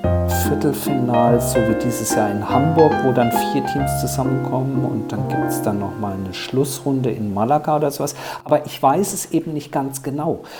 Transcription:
0, 0, Header, 1, 2, 480
1, 0, Start_track
1, 0, Key_signature, -3, "minor"
1, 0, Tempo, 408998
1, 46, Time_signature, 3, 2, 24, 8
1, 3406, Tempo, 445104
1, 4846, Tempo, 530504
1, 5806, Tempo, 584226
1, 8642, End_track
2, 0, Start_track
2, 0, Title_t, "Grand piano"
2, 0, Program_c, 0, 0
2, 44, Note_on_c, 0, 75, 82
2, 46, Note_on_c, 0, 41, 69
2, 49, Note_on_c, 0, 53, 69
2, 366, Note_on_c, 0, 79, 92
2, 378, Note_off_c, 0, 75, 0
2, 462, Note_off_c, 0, 41, 0
2, 464, Note_off_c, 0, 53, 0
2, 524, Note_on_c, 0, 56, 55
2, 532, Note_on_c, 0, 63, 51
2, 536, Note_on_c, 0, 65, 57
2, 813, Note_off_c, 0, 79, 0
2, 863, Note_off_c, 0, 56, 0
2, 867, Note_off_c, 0, 63, 0
2, 869, Note_off_c, 0, 65, 0
2, 1001, Note_on_c, 0, 56, 48
2, 1006, Note_on_c, 0, 63, 47
2, 1014, Note_on_c, 0, 65, 56
2, 1029, Note_on_c, 0, 77, 88
2, 1099, Note_off_c, 0, 77, 0
2, 1336, Note_on_c, 0, 75, 102
2, 1341, Note_off_c, 0, 56, 0
2, 1344, Note_off_c, 0, 63, 0
2, 1348, Note_off_c, 0, 65, 0
2, 1490, Note_on_c, 0, 48, 70
2, 1491, Note_on_c, 0, 36, 69
2, 1820, Note_on_c, 0, 72, 98
2, 1825, Note_off_c, 0, 75, 0
2, 1903, Note_off_c, 0, 48, 0
2, 1904, Note_off_c, 0, 36, 0
2, 1963, Note_on_c, 0, 58, 52
2, 1967, Note_on_c, 0, 60, 52
2, 1970, Note_on_c, 0, 62, 53
2, 1972, Note_on_c, 0, 63, 50
2, 1977, Note_on_c, 0, 65, 61
2, 2302, Note_off_c, 0, 58, 0
2, 2304, Note_off_c, 0, 60, 0
2, 2305, Note_off_c, 0, 62, 0
2, 2306, Note_off_c, 0, 63, 0
2, 2309, Note_off_c, 0, 65, 0
2, 2461, Note_on_c, 0, 60, 45
2, 2462, Note_on_c, 0, 58, 50
2, 2465, Note_on_c, 0, 79, 91
2, 2468, Note_off_c, 0, 72, 0
2, 2469, Note_on_c, 0, 62, 45
2, 2469, Note_on_c, 0, 65, 59
2, 2470, Note_on_c, 0, 63, 49
2, 2791, Note_off_c, 0, 58, 0
2, 2791, Note_off_c, 0, 60, 0
2, 2794, Note_off_c, 0, 62, 0
2, 2795, Note_off_c, 0, 63, 0
2, 2795, Note_off_c, 0, 65, 0
2, 2924, Note_on_c, 0, 59, 69
2, 2930, Note_on_c, 0, 43, 71
2, 2948, Note_off_c, 0, 79, 0
2, 2950, Note_on_c, 0, 77, 96
2, 3269, Note_on_c, 0, 80, 98
2, 3271, Note_off_c, 0, 77, 0
2, 3344, Note_off_c, 0, 59, 0
2, 3347, Note_off_c, 0, 43, 0
2, 3410, Note_on_c, 0, 56, 55
2, 3411, Note_on_c, 0, 65, 51
2, 3413, Note_on_c, 0, 59, 51
2, 3414, Note_on_c, 0, 67, 62
2, 3419, Note_on_c, 0, 79, 93
2, 3420, Note_off_c, 0, 80, 0
2, 3728, Note_off_c, 0, 79, 0
2, 3729, Note_off_c, 0, 56, 0
2, 3730, Note_off_c, 0, 59, 0
2, 3730, Note_off_c, 0, 65, 0
2, 3731, Note_off_c, 0, 67, 0
2, 3746, Note_on_c, 0, 77, 95
2, 3861, Note_on_c, 0, 56, 50
2, 3870, Note_on_c, 0, 59, 46
2, 3875, Note_on_c, 0, 67, 59
2, 3876, Note_on_c, 0, 65, 47
2, 3884, Note_off_c, 0, 77, 0
2, 3897, Note_on_c, 0, 80, 98
2, 4196, Note_off_c, 0, 56, 0
2, 4201, Note_off_c, 0, 59, 0
2, 4203, Note_off_c, 0, 67, 0
2, 4204, Note_off_c, 0, 65, 0
2, 4208, Note_off_c, 0, 80, 0
2, 4211, Note_on_c, 0, 79, 84
2, 4347, Note_on_c, 0, 37, 69
2, 4359, Note_off_c, 0, 79, 0
2, 4372, Note_on_c, 0, 77, 86
2, 4783, Note_off_c, 0, 37, 0
2, 4847, Note_on_c, 0, 59, 56
2, 4855, Note_on_c, 0, 61, 47
2, 4856, Note_on_c, 0, 63, 47
2, 4862, Note_on_c, 0, 65, 62
2, 5165, Note_off_c, 0, 59, 0
2, 5170, Note_off_c, 0, 61, 0
2, 5170, Note_off_c, 0, 63, 0
2, 5173, Note_off_c, 0, 65, 0
2, 5302, Note_on_c, 0, 59, 49
2, 5305, Note_on_c, 0, 61, 45
2, 5310, Note_on_c, 0, 63, 46
2, 5310, Note_on_c, 0, 65, 52
2, 5613, Note_off_c, 0, 77, 0
2, 5652, Note_off_c, 0, 59, 0
2, 5653, Note_off_c, 0, 61, 0
2, 5656, Note_off_c, 0, 63, 0
2, 5656, Note_off_c, 0, 65, 0
2, 5693, Note_on_c, 0, 48, 63
2, 5749, Note_on_c, 0, 58, 56
2, 5805, Note_on_c, 0, 62, 61
2, 5819, Note_on_c, 0, 79, 80
2, 5857, Note_on_c, 0, 63, 59
2, 5906, Note_on_c, 0, 65, 68
2, 8642, Note_off_c, 0, 48, 0
2, 8642, Note_off_c, 0, 58, 0
2, 8642, Note_off_c, 0, 62, 0
2, 8642, Note_off_c, 0, 63, 0
2, 8642, Note_off_c, 0, 65, 0
2, 8642, Note_off_c, 0, 79, 0
2, 8642, End_track
0, 0, End_of_file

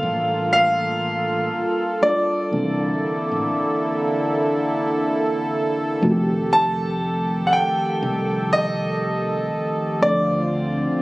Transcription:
0, 0, Header, 1, 5, 480
1, 0, Start_track
1, 0, Key_signature, -2, "minor"
1, 0, Tempo, 1000000
1, 1211, Time_signature, 4, 2, 24, 8
1, 5288, End_track
2, 0, Start_track
2, 0, Title_t, "Grand piano"
2, 0, Program_c, 0, 0
2, 0, Note_on_c, 0, 77, 90
2, 246, Note_off_c, 0, 77, 0
2, 253, Note_on_c, 0, 77, 97
2, 973, Note_on_c, 0, 74, 89
2, 994, Note_off_c, 0, 77, 0
2, 2393, Note_off_c, 0, 74, 0
2, 3133, Note_on_c, 0, 81, 101
2, 3585, Note_on_c, 0, 78, 73
2, 3597, Note_off_c, 0, 81, 0
2, 3612, Note_off_c, 0, 78, 0
2, 3613, Note_on_c, 0, 79, 94
2, 4093, Note_on_c, 0, 75, 95
2, 4107, Note_off_c, 0, 79, 0
2, 4812, Note_on_c, 0, 74, 90
2, 4834, Note_off_c, 0, 75, 0
2, 5288, Note_off_c, 0, 74, 0
2, 5288, End_track
3, 0, Start_track
3, 0, Title_t, "Synth keys"
3, 0, Program_c, 1, 88
3, 0, Control_c, 1, 64, 127
3, 0, Note_on_c, 1, 55, 75
3, 0, Note_on_c, 1, 58, 66
3, 0, Note_on_c, 1, 62, 62
3, 0, Note_on_c, 1, 65, 66
3, 0, Note_on_c, 1, 69, 77
3, 966, Note_off_c, 1, 55, 0
3, 966, Note_on_c, 1, 55, 69
3, 970, Note_off_c, 1, 58, 0
3, 970, Note_on_c, 1, 58, 59
3, 973, Note_off_c, 1, 62, 0
3, 973, Note_on_c, 1, 62, 60
3, 977, Note_off_c, 1, 65, 0
3, 977, Note_on_c, 1, 65, 59
3, 980, Note_off_c, 1, 69, 0
3, 980, Note_on_c, 1, 69, 73
3, 1131, Note_off_c, 1, 55, 0
3, 1133, Note_off_c, 1, 58, 0
3, 1134, Note_off_c, 1, 62, 0
3, 1136, Note_off_c, 1, 65, 0
3, 1138, Note_off_c, 1, 69, 0
3, 1205, Note_on_c, 1, 52, 74
3, 1209, Note_on_c, 1, 58, 70
3, 1212, Note_on_c, 1, 60, 67
3, 1216, Control_c, 1, 64, 0
3, 1216, Note_on_c, 1, 62, 67
3, 1219, Note_on_c, 1, 69, 83
3, 1294, Control_c, 1, 64, 127
3, 1816, Note_off_c, 1, 52, 0
3, 1818, Note_off_c, 1, 58, 0
3, 1819, Note_off_c, 1, 60, 0
3, 1821, Note_off_c, 1, 62, 0
3, 1823, Note_off_c, 1, 69, 0
3, 2885, Note_on_c, 1, 53, 86
3, 2889, Note_on_c, 1, 57, 79
3, 2892, Note_on_c, 1, 60, 75
3, 2895, Note_on_c, 1, 63, 75
3, 2898, Control_c, 1, 64, 0
3, 2898, Note_on_c, 1, 66, 75
3, 2929, Note_on_c, 1, 67, 92
3, 2931, Note_off_c, 1, 66, 0
3, 2978, Control_c, 1, 64, 127
3, 3664, Note_off_c, 1, 53, 0
3, 3665, Note_off_c, 1, 57, 0
3, 3667, Note_off_c, 1, 60, 0
3, 3669, Note_off_c, 1, 63, 0
3, 3686, Note_off_c, 1, 67, 0
3, 4806, Note_on_c, 1, 53, 71
3, 4809, Note_on_c, 1, 57, 64
3, 4813, Note_on_c, 1, 60, 64
3, 4815, Note_on_c, 1, 62, 68
3, 4817, Control_c, 1, 64, 0
3, 4819, Note_on_c, 1, 69, 76
3, 4911, Control_c, 1, 64, 127
3, 5288, Note_off_c, 1, 53, 0
3, 5288, Note_off_c, 1, 57, 0
3, 5288, Note_off_c, 1, 60, 0
3, 5288, Note_off_c, 1, 62, 0
3, 5288, Note_off_c, 1, 69, 0
3, 5288, End_track
4, 0, Start_track
4, 0, Title_t, "Analog synth pad"
4, 0, Program_c, 2, 89
4, 0, Note_on_c, 2, 58, 80
4, 0, Note_on_c, 2, 65, 82
4, 0, Note_on_c, 2, 69, 69
4, 1192, Note_off_c, 2, 58, 0
4, 1192, Note_off_c, 2, 65, 0
4, 1211, Note_on_c, 2, 50, 77
4, 1211, Note_on_c, 2, 58, 71
4, 1211, Note_on_c, 2, 64, 87
4, 2874, Note_off_c, 2, 50, 0
4, 2874, Note_off_c, 2, 58, 0
4, 2874, Note_off_c, 2, 64, 0
4, 2891, Note_on_c, 2, 51, 76
4, 2892, Note_on_c, 2, 67, 93
4, 4792, Note_off_c, 2, 51, 0
4, 4792, Note_off_c, 2, 67, 0
4, 4792, Note_off_c, 2, 69, 0
4, 4812, Note_on_c, 2, 60, 73
4, 4812, Note_on_c, 2, 65, 91
4, 4813, Note_on_c, 2, 50, 79
4, 5288, Note_off_c, 2, 50, 0
4, 5288, Note_off_c, 2, 60, 0
4, 5288, Note_off_c, 2, 65, 0
4, 5288, End_track
5, 0, Start_track
5, 0, Title_t, "Fretless electric bass"
5, 0, Program_c, 3, 35
5, 13, Note_on_c, 3, 33, 92
5, 713, Note_off_c, 3, 33, 0
5, 1212, Note_on_c, 3, 36, 92
5, 1402, Note_off_c, 3, 36, 0
5, 1591, Note_on_c, 3, 33, 79
5, 1671, Note_off_c, 3, 33, 0
5, 2892, Note_on_c, 3, 29, 97
5, 3652, Note_off_c, 3, 29, 0
5, 3852, Note_on_c, 3, 36, 95
5, 4552, Note_off_c, 3, 36, 0
5, 4812, Note_on_c, 3, 38, 86
5, 5192, Note_off_c, 3, 38, 0
5, 5288, End_track
0, 0, End_of_file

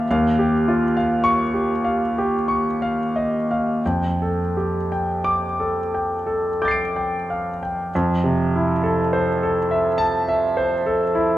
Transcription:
0, 0, Header, 1, 2, 480
1, 0, Start_track
1, 0, Tempo, 1147228
1, 23, Time_signature, 3, 2, 24, 8
1, 503, Tempo, 1242236
1, 983, Tempo, 1382488
1, 2423, Tempo, 1318681
1, 2903, Tempo, 1192843
1, 3383, Tempo, 1156069
1, 4324, End_track
2, 0, Start_track
2, 0, Title_t, "Grand piano"
2, 0, Program_c, 0, 0
2, 0, Control_c, 0, 64, 127
2, 31, Control_c, 0, 64, 0
2, 44, Note_on_c, 0, 77, 49
2, 45, Note_on_c, 0, 39, 57
2, 105, Control_c, 0, 64, 127
2, 163, Note_on_c, 0, 67, 46
2, 223, Note_off_c, 0, 77, 0
2, 286, Note_on_c, 0, 65, 44
2, 343, Note_off_c, 0, 67, 0
2, 393, Note_off_c, 0, 65, 0
2, 404, Note_on_c, 0, 77, 49
2, 516, Note_on_c, 0, 85, 64
2, 583, Note_off_c, 0, 77, 0
2, 633, Note_on_c, 0, 67, 44
2, 696, Note_off_c, 0, 85, 0
2, 751, Note_on_c, 0, 77, 47
2, 817, Note_off_c, 0, 67, 0
2, 882, Note_on_c, 0, 67, 46
2, 939, Note_off_c, 0, 77, 0
2, 996, Note_on_c, 0, 85, 47
2, 1061, Note_off_c, 0, 67, 0
2, 1113, Note_on_c, 0, 77, 43
2, 1173, Note_off_c, 0, 85, 0
2, 1231, Note_on_c, 0, 75, 40
2, 1294, Note_off_c, 0, 77, 0
2, 1342, Note_off_c, 0, 75, 0
2, 1353, Note_on_c, 0, 77, 39
2, 1453, Note_off_c, 0, 39, 0
2, 1465, Control_c, 0, 64, 0
2, 1467, Note_off_c, 0, 77, 0
2, 1474, Note_on_c, 0, 41, 44
2, 1474, Note_on_c, 0, 79, 41
2, 1525, Control_c, 0, 64, 127
2, 1599, Note_on_c, 0, 69, 38
2, 1665, Note_off_c, 0, 79, 0
2, 1721, Note_on_c, 0, 67, 35
2, 1787, Note_off_c, 0, 69, 0
2, 1835, Note_off_c, 0, 67, 0
2, 1842, Note_on_c, 0, 79, 41
2, 1955, Note_on_c, 0, 86, 55
2, 2027, Note_off_c, 0, 79, 0
2, 2077, Note_on_c, 0, 69, 37
2, 2143, Note_off_c, 0, 86, 0
2, 2198, Note_on_c, 0, 79, 38
2, 2263, Note_off_c, 0, 69, 0
2, 2310, Note_on_c, 0, 69, 40
2, 2381, Note_off_c, 0, 79, 0
2, 2432, Note_on_c, 0, 86, 42
2, 2432, Note_on_c, 0, 91, 29
2, 2444, Note_on_c, 0, 93, 31
2, 2455, Note_on_c, 0, 96, 32
2, 2467, Note_on_c, 0, 98, 30
2, 2498, Note_off_c, 0, 69, 0
2, 2558, Note_on_c, 0, 79, 37
2, 2624, Note_off_c, 0, 86, 0
2, 2681, Note_on_c, 0, 77, 35
2, 2748, Note_off_c, 0, 79, 0
2, 2795, Note_off_c, 0, 77, 0
2, 2800, Note_on_c, 0, 79, 38
2, 2893, Note_off_c, 0, 91, 0
2, 2896, Note_off_c, 0, 41, 0
2, 2899, Note_off_c, 0, 93, 0
2, 2904, Note_off_c, 0, 96, 0
2, 2908, Note_off_c, 0, 79, 0
2, 2909, Control_c, 0, 64, 0
2, 2911, Note_off_c, 0, 98, 0
2, 2920, Note_on_c, 0, 41, 56
2, 2987, Control_c, 0, 64, 127
2, 3034, Note_on_c, 0, 48, 44
2, 3163, Note_on_c, 0, 64, 44
2, 3222, Note_off_c, 0, 48, 0
2, 3274, Note_on_c, 0, 69, 49
2, 3345, Note_off_c, 0, 64, 0
2, 3394, Note_on_c, 0, 72, 52
2, 3460, Note_off_c, 0, 69, 0
2, 3518, Note_on_c, 0, 69, 50
2, 3580, Note_off_c, 0, 72, 0
2, 3635, Note_on_c, 0, 76, 51
2, 3701, Note_off_c, 0, 69, 0
2, 3747, Note_on_c, 0, 81, 72
2, 3819, Note_off_c, 0, 76, 0
2, 3873, Note_on_c, 0, 76, 53
2, 3935, Note_off_c, 0, 81, 0
2, 3991, Note_on_c, 0, 72, 52
2, 4059, Note_off_c, 0, 76, 0
2, 4114, Note_on_c, 0, 69, 49
2, 4179, Note_off_c, 0, 72, 0
2, 4233, Note_on_c, 0, 64, 48
2, 4301, Note_off_c, 0, 69, 0
2, 4324, Note_off_c, 0, 41, 0
2, 4324, Note_off_c, 0, 64, 0
2, 4324, End_track
0, 0, End_of_file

